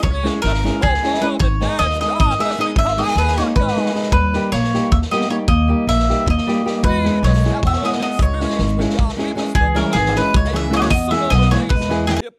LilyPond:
<<
  \new Staff \with { instrumentName = "Mandolin" } { \time 7/8 \tempo 4 = 154 cis''4 ais'4 gis'4 b'8 | cis''4 dis''8 dis''8 dis''8 e''8 dis''8 | e''8 dis''8 b'8 cis''8 b'4. | b'4 cis''4 e''8 dis''8 cis''8 |
dis''4 e''4 dis''4. | b'4 cis''4 e''8 dis''8 dis''8 | cis''2~ cis''8 r4 | gis'8 ais'8 gis'8 b'8 cis''8 e''8 cis''32 dis''32 cis''16 |
dis''8 e''8 dis''8 cis''8 b'4 gis'32 g'32 gis'16 | }
  \new Staff \with { instrumentName = "Nylon-string guitar" } { \time 7/8 r8 <gis cis' e' gis'>8 r8 <gis cis' e' gis'>8 r8 <gis cis' e' gis'>8 <gis cis' e' gis'>8 | r8 <gis b dis' gis'>8 r8 <gis b dis' gis'>8 r8 <gis b dis' gis'>8 <gis b dis' gis'>8 | r8 <gis b dis' gis'>8 r8 <gis b dis' gis'>8 r8 <gis b dis' gis'>8 <gis b dis' gis'>8 | r8 <g ais dis' g'>8 r8 <g ais dis' g'>8 r8 <g ais dis' g'>8 <g ais dis' g'>8 |
r8 <g ais dis' g'>8 r8 <g ais dis' g'>8 r8 <g ais dis' g'>8 <g ais dis' g'>8 | r8 <gis b e' gis'>8 r8 <gis b e' gis'>8 r8 <gis b e' gis'>8 <gis b e' gis'>8 | r8 <gis cis' e' gis'>8 r8 <gis cis' e' gis'>8 r8 <gis cis' e' gis'>8 <gis cis' e' gis'>8 | r8 <e gis cis' e' gis'>8 r8 <e gis cis' e' gis'>8 r8 <e gis cis' e' gis'>8 <e gis cis' e' gis'>8 |
r8 <e gis b e' gis'>8 r8 <e gis b e' gis'>8 r8 <e gis b e' gis'>8 <e gis b e' gis'>8 | }
  \new Staff \with { instrumentName = "Clarinet" } { \time 7/8 r2. r8 | r2. r8 | r4. ais8 gis4. | g4 ais4 ais8 b8 ais8 |
ais4 ais4 ais4. | gis4 gis4 b8 b8 b8 | gis2~ gis8 r4 | e8 g8 e8 gis8 gis8 cis'8 ais32 b32 ais16 |
b8 cis'8 b8 ais8 gis4 e32 dis32 r16 | }
  \new Staff \with { instrumentName = "Upright bass" } { \clef bass \time 7/8 cis,4 gis,,4 cis,8 r4 | gis,,4 dis,4 gis,,8 r4 | gis,,4 dis,4 gis,,8 r4 | dis,4 ais,,4 dis,8 r4 |
dis,4 ais,,4 dis,8 r4 | e,4 b,,4 e,8 r4 | cis,4 gis,,4 cis,8 r4 | cis,4 gis,,4 cis,4. |
e,4 b,,4 e,4. | }
  \new DrumStaff \with { instrumentName = "Drums" } \drummode { \time 7/8 bd8 sn8 sn16 sn16 sn8 bd16 sn16 sn16 sn8. | bd8 sn8 sn16 sn16 sn8 bd16 sn16 sn16 sn16 sn8 | bd16 sn16 sn16 sn16 sn16 sn16 sn8 bd16 sn16 sn16 sn16 sn16 sn16 | bd8 sn8 sn16 sn16 sn8 bd16 sn16 sn16 sn8. |
bd4 sn16 sn16 sn8 bd16 sn16 sn8 sn8 | bd8 sn8 sn16 sn16 sn8 bd16 sn16 sn16 sn16 sn8 | bd8 sn16 sn16 sn8 sn16 sn16 bd16 sn16 sn8 sn8 | bd8 sn8 sn16 sn16 sn8 bd16 sn16 sn8 sn16 sn16 |
bd8 sn8 sn16 sn16 sn8 bd16 sn16 sn8 sn16 sn16 | }
>>